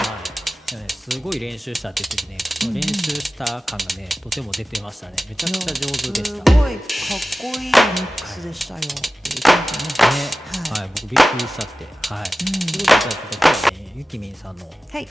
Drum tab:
CC |------------------------------------------------------------------------------------------------|------------------------------------------------------------------------------------------------|------------------------------------------------------------------------------------------------|------------------------------------------------------------------------------------------------|
HH |x-----------x-----x-----x-----------x-----------x-----------x-----------x-----------------------|x-----------x---x---x---x-----------x--x--x--x--x-----------x--x--x--x--x--x--x--x--x-----------|x-----------x-----x-----x-----------x-----------x-----------x-----------x-----------------------|x-----------x---x---x---x---x---x---x--x--x--x--x-----x-----x-----------------------------------|
CP |------------------------------------------------------------------------------------------------|------------------------------------------------------------------------------------------------|------------------------------------------------------------------------------------------------|------------------------------------------------------------------------------------------------|
SD |------------------------------------------------------------------------------------------------|------------------------------------------------------------------------------------------------|------------------------------------------------------------------------------------------------|------------------------------------------------------------------------o-----------------------|
BD |------------------------------------------------------------------------------------------------|------------------------------------------------------------------------------------------------|------------------------------------------------------------------------------------------------|------------------------------------------------------------------------o-----------------------|

CC |x-----------------------------------------------------------------------------------------------|------------------------------------------------------------------------------------------------|------------------------------------------------------------------------------------------------|------------------------------------------------------------------------------------------------|
HH |x-----------x-----x-----x-----------x-----------x-----------x-----------x-----------------------|x-----------x---x---x---x-----------x--x--x--x--x-----------x--x--x--x--x--x--x--x--o-----------|x-----------x-----x-----x-----------x-----------x-----------x-----------x-----------------------|x-----------x---x---x---x---x---x---x--x--x--x--x-----x-----x-----------x-----x-----o-----------|
CP |------------------------------------------------x-----------------------------------------------|------------------------------------------------x-----------------------------x-----------------|------------------------------------------------x-----------------------------------------------|------------------------------------------------x-----------------------------x-----------x-----|
SD |------------------------------------------------------------------------------------------------|------------------------------------------------------------------------------------------------|------------------------------------------------------------------------------------------------|------------------------------------------------------------------------------------------------|
BD |------------------------------------------------------------------------------------------------|------------------------------------------------------------------------------------------------|------------------------------------------------------------------------------------------------|------------------------------------------------------------------------------------------------|